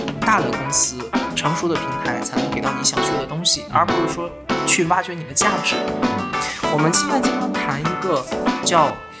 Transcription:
0.08 picked electric bass D2, muted clean electric guitar stroke, kick, closed hi-hat
0.22 picked electric bass B1, tine electric piano A3 C#4, clean electric guitar A3 D4 F#4 B4, kick, closed hi-hat
0.38 picked electric bass C2, tine electric piano D3 F#3 A3 C#4, muted clean electric guitar stroke, snare, closed hi-hat
0.53 picked electric bass C#2, clean electric guitar G3 C4 D#4 A#4, kick, closed hi-hat
0.65 clean electric guitar G#3 C#4 E4 B4
0.70 closed hi-hat
0.84 closed hi-hat
1.00 muted clean electric guitar stroke, closed hi-hat
1.13 clean electric guitar G#3 C#4 E4 B4, snare
1.30 picked electric bass E2, muted clean electric guitar stroke, closed hi-hat
1.44 clean electric guitar G#3 C#4 E4 B4, open hi-hat
1.60 picked electric bass F#2, muted clean electric guitar stroke, closed hi-hat
1.75 picked electric bass E2, clean electric guitar G#3 C#4 E4 B4, kick, closed hi-hat
1.92 closed hi-hat
2.05 tine electric piano E3 G#3 B3 C#4, kick, closed hi-hat
2.22 muted clean electric guitar stroke, closed hi-hat
2.35 tine electric piano E3 G#3 B3 C#4, muted picked electric bass stroke, muted clean electric guitar stroke, snare
2.52 picked electric bass C#2, muted clean electric guitar stroke, kick
2.66 clean electric guitar G#3 C#4 E4 B4, closed hi-hat
2.82 picked electric bass C#2, muted clean electric guitar stroke, snare, closed hi-hat
2.96 picked electric bass D2, tine electric piano E3 F#3 A3 C4, clean electric guitar F#3 C4 E4 A4, tenor saxophone F#4, kick, snare, crash
3.88 picked electric bass D2, tine electric piano E3 F#3 A3 C4, clean electric guitar F#3 C4 E4 A4, tenor saxophone F#4, kick, snare
4.49 picked electric bass D2, tine electric piano E3 F#3 A3 C4, clean electric guitar F#3 C4 E4 A4, tenor saxophone F#4, kick, snare, crash
5.41 picked electric bass G1, clean electric guitar F3 A#3 C#4 G#4, tine electric piano F#3 A3 B3 D4, tenor saxophone G4, kick, crash
5.53 clean electric guitar F#3 B3 D4 A4
5.58 closed hi-hat
5.71 tine electric piano F#3 A3 B3 D4, tenor saxophone A4, closed hi-hat
5.88 picked electric bass A1, muted clean electric guitar stroke, kick, closed hi-hat
6.02 clean electric guitar F#3 B3 D4 B4, muted picked electric bass stroke, snare
6.18 picked electric bass G1, tenor saxophone G4, muted clean electric guitar stroke, closed hi-hat
6.33 clean electric guitar F#3 B3 D4 A4, tenor saxophone G4, open hi-hat
6.49 muted clean electric guitar stroke, closed hi-hat
6.63 picked electric bass D2, tine electric piano F#3 A3 B3 D4, tenor saxophone E4, muted clean electric guitar stroke, kick, closed hi-hat
6.79 clean electric guitar F#3 B3 D4 B4, closed hi-hat
6.93 picked electric bass G2, tenor saxophone D4, muted clean electric guitar stroke, kick, closed hi-hat
7.09 tine electric piano F#3 A3 B3 C#4, muted clean electric guitar stroke, closed hi-hat
7.17 tine electric piano D4
7.23 clean electric guitar F#3 B3 D4 A4, snare
7.40 picked electric bass G2, muted clean electric guitar stroke, closed hi-hat
7.54 clean electric guitar F#3 B3 D4 B4, closed hi-hat
7.70 picked electric bass F#1, muted clean electric guitar stroke, snare, closed hi-hat
7.85 picked electric bass G1, clean electric guitar F#3 B3 D4 A4, kick, closed hi-hat
8.02 closed hi-hat
8.16 closed hi-hat
8.31 tine electric piano F#3 A3 B3 D4, muted clean electric guitar stroke, muted picked electric bass stroke, kick, closed hi-hat
8.46 clean electric guitar F#3 B3 D4 B4, snare
8.62 picked electric bass A1, tine electric piano F#3 A3 B3 D4, muted clean electric guitar stroke, closed hi-hat
8.76 clean electric guitar F#3 B3 D4 A4, open hi-hat

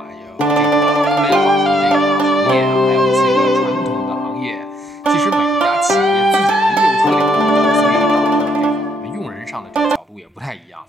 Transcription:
Already playing: hammered dulcimer A4
0.39 hammered dulcimer D3, pipa D4
0.44 erhu D5
0.50 pipa D4
0.56 pipa D4
0.64 pipa D4
0.72 pipa D4
0.82 pipa D4
0.88 pipa D4
0.95 pipa D4
1.03 pipa D4, erhu F5
1.11 pipa D4
1.17 pipa D4
1.30 hammered dulcimer G3, pipa G4
1.35 erhu G5
1.66 erhu F5
1.91 pipa D4, erhu D5
2.20 pipa D4
2.25 erhu D5
2.46 hammered dulcimer C3, pipa C4
2.53 erhu C5
2.75 hammered dulcimer G3
3.08 hammered dulcimer C4
3.35 hammered dulcimer D4
3.63 hammered dulcimer G4
5.06 pipa D4, erhu D5
5.32 pipa D4, erhu D5
5.61 pipa F4
5.65 erhu F5
5.89 hammered dulcimer G3, pipa G4
5.93 erhu G5
6.34 pipa G4
6.49 pipa A4, erhu A5
6.77 pipa A4
6.81 erhu A5
7.04 hammered dulcimer D3, pipa D4
7.09 pipa D4, erhu D5
7.20 pipa D4
7.28 pipa D4
7.34 hammered dulcimer A3, pipa D4
7.40 pipa D4
7.48 pipa D4
7.56 pipa D4
7.64 pipa D4, hammered dulcimer D4
7.71 pipa D4
7.79 pipa D4
7.85 pipa D4
7.94 pipa D4, hammered dulcimer F4
8.01 pipa D4
8.10 pipa D4
8.17 pipa D4
8.23 pipa D4, hammered dulcimer A4
8.32 pipa D4
8.40 pipa D4
8.47 pipa D4
8.55 pipa D4
8.63 pipa D4
9.76 pipa D4, erhu D5
9.84 erhu C5
9.91 pipa D4

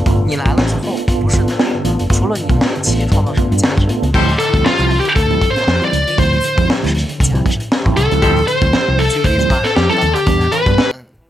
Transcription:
Already playing: tonewheel organ B3 D4 F4 A4
0.06 fingered electric bass G1, tine electric piano A3 B3 F4, kick, closed hi-hat
0.32 tine electric piano G2 D3, closed hi-hat
0.45 fingered electric bass A1, tine electric piano A3 B3 F4, kick, closed hi-hat
0.57 fingered electric bass A1, tine electric piano B3 F4, snare
0.71 tine electric piano G2 D3, closed hi-hat
0.82 tine electric piano A3 B3 F4, open hi-hat
0.97 closed hi-hat
1.08 tine electric piano B3 F4, muted fingered electric bass stroke, kick, closed hi-hat
1.22 fingered electric bass G1, tine electric piano G2 D3
1.33 tine electric piano B3 F4, kick, closed hi-hat
1.48 snare, closed hi-hat
1.59 tine electric piano B3 F4, snare
1.74 tine electric piano G2 D3
1.85 fingered electric bass A1, tine electric piano B3 F4, closed hi-hat
1.99 fingered electric bass F#1, closed hi-hat
2.10 fingered electric bass G1, tine electric piano A3 B3 F4, kick, closed hi-hat
2.35 tine electric piano G2 D3, closed hi-hat
2.49 fingered electric bass B1, tine electric piano A3 B3 F4, kick, closed hi-hat
2.61 tine electric piano B3 F4, snare
2.75 tine electric piano G2 D3, closed hi-hat
2.86 fingered electric bass A1, tine electric piano A3 B3 F4, open hi-hat
3.00 closed hi-hat
3.12 fingered electric bass G2, tine electric piano B3 F4, kick, closed hi-hat
3.26 tine electric piano G2 D3, closed hi-hat
3.37 tine electric piano A3 B3 F4, muted fingered electric bass stroke, kick, closed hi-hat
3.52 fingered electric bass G2, closed hi-hat
3.64 tine electric piano G2 D3, snare
3.77 fingered electric bass G2, kick, closed hi-hat
3.89 tine electric piano A3 B3 F4, closed hi-hat
4.02 fingered electric bass C#2, tine electric piano B3 F4, closed hi-hat
4.14 fingered electric bass D2, tine electric piano F3 G3 C4 E4, horn section G4 A4 C5, kick, crash
4.29 closed hi-hat
4.39 tine electric piano D3, lead electric guitar A4, closed hi-hat
4.54 fingered electric bass D2, tine electric piano F3 G3 C4 E4, kick, closed hi-hat
4.65 lead electric guitar F4, muted fingered electric bass stroke, snare
4.79 fingered electric bass C2, tine electric piano F3 G3 C4 E4, closed hi-hat
4.90 open hi-hat
4.99 lead electric guitar G4
5.05 tine electric piano D3, closed hi-hat
5.16 fingered electric bass D2, tine electric piano D3, lead electric guitar A4, kick, closed hi-hat
5.30 tine electric piano F3 G3 C4 E4, closed hi-hat
5.41 tine electric piano C4 E4, kick, closed hi-hat
5.50 lead electric guitar C5
5.56 snare, closed hi-hat
5.67 fingered electric bass F2, snare
5.81 tine electric piano F3 G3 C4 E4, lead electric guitar D5, closed hi-hat
5.93 fingered electric bass C#2, closed hi-hat
6.07 tine electric piano D3, closed hi-hat
6.18 fingered electric bass D2, tine electric piano F3 G3 C4 E4, lead electric guitar C5, kick, closed hi-hat
6.33 closed hi-hat
6.44 tine electric piano D3, closed hi-hat
6.57 fingered electric bass F2, tine electric piano F3 G3 C4 E4, kick, closed hi-hat
6.70 muted fingered electric bass stroke, snare
6.83 fingered electric bass D2, tine electric piano F3 G3 C4 E4, closed hi-hat
6.95 open hi-hat
7.09 tine electric piano D3, closed hi-hat
7.20 fingered electric bass C2, tine electric piano D3, kick, closed hi-hat
7.34 tine electric piano F3 G3 C4 E4, closed hi-hat
7.45 tine electric piano C4 E4, kick, closed hi-hat
7.60 closed hi-hat
7.72 snare
7.85 fingered electric bass A1, tine electric piano F3 G3 C4 E4, kick, closed hi-hat
7.97 fingered electric bass C2, tine electric piano D3, lead electric guitar A4, closed hi-hat
8.11 fingered electric bass C#2, tine electric piano F3 G3 C4 E4, closed hi-hat
8.21 fingered electric bass D2, tine electric piano F3 G3 C4 E4, horn section G4 A4 C5, kick, closed hi-hat
8.37 closed hi-hat
8.48 tine electric piano D3, lead electric guitar C5, closed hi-hat
8.61 fingered electric bass D2, tine electric piano F3 G3 C4 E4, kick, closed hi-hat
8.73 muted fingered electric bass stroke, snare
8.88 fingered electric bass C2, tine electric piano F3 G3 C4 E4
8.99 lead electric guitar A4, open hi-hat
9.13 tine electric piano D3, closed hi-hat
9.24 fingered electric bass D2, tine electric piano D3, lead electric guitar C5, kick, closed hi-hat
9.38 tine electric piano F3 G3 C4 E4, closed hi-hat
9.50 tine electric piano C4 E4, kick, closed hi-hat
9.64 lead electric guitar A4, snare, closed hi-hat
9.75 fingered electric bass F2, lead electric guitar G4, snare
9.89 tine electric piano F3 G3 C4 E4, lead electric guitar A4, closed hi-hat
10.01 fingered electric bass D#2, closed hi-hat
10.15 tine electric piano D3, lead electric guitar G4, closed hi-hat
10.26 fingered electric bass E2, tine electric piano G3 B3 D4, kick, closed hi-hat
10.41 closed hi-hat
10.52 tine electric piano E3, lead electric guitar B4, closed hi-hat
10.66 fingered electric bass G2, tine electric piano G3 B3 D4, kick, closed hi-hat
10.78 muted fingered electric bass stroke, snare

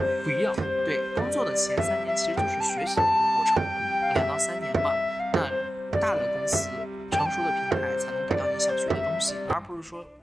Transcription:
Already playing: hurdy-gurdy C3 G3
0.00 recorder C5
0.28 frame drum
0.58 recorder C5, frame drum
0.87 frame drum
1.04 recorder C5
1.17 hurdy-gurdy C3 G3, recorder D5, frame drum
1.62 recorder D5
1.77 recorder E5, frame drum
2.07 recorder E5, frame drum
2.37 recorder G5, frame drum
2.60 recorder A5
2.69 recorder G5
2.77 recorder F5
2.87 recorder G5
2.96 recorder A5, frame drum
3.27 frame drum
3.41 recorder A5
3.56 recorder G5, frame drum
4.01 recorder F5
4.16 recorder E5, frame drum
4.60 recorder E5
4.75 recorder E5, frame drum
5.04 frame drum
5.20 recorder F5
5.33 recorder C5, frame drum
5.64 frame drum
5.93 hurdy-gurdy C3 G3, recorder D5, frame drum
6.52 recorder E5, frame drum
6.83 frame drum
7.12 recorder G5, frame drum
7.19 recorder A5
7.26 recorder G5
7.71 recorder C5, frame drum
8.01 frame drum
8.30 recorder D5, frame drum
8.69 recorder C5
8.88 recorder E5, frame drum
9.28 recorder D5
9.48 recorder C5, frame drum

